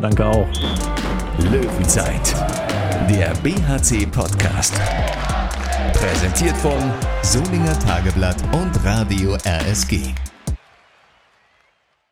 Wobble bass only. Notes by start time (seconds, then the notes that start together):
0.33 D2
0.76 G1
1.41 G1
1.84 G1
2.71 G2
3.78 D2
4.22 G2
4.86 G1
5.29 C2
6.16 C2
7.24 G2
7.67 C2
8.31 C2
8.75 C2
9.61 C2